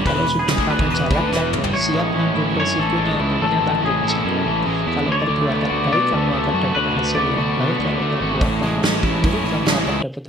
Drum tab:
HH |o-o-o-o-o-o-----|----------------|----------------|----------------|
SD |----oo------o---|----------------|----------------|----------------|
T2 |--------------o-|----------------|----------------|----------------|
FT |---------------o|----------------|----------------|----------------|
BD |o----o-o--o-----|----------------|----------------|----------------|

HH |----------------|o-o-o-o-o-o-o-o-|
SD |----------------|----o-------o---|
T2 |----------------|----------------|
FT |----------------|----------------|
BD |----------------|o-----o-o-------|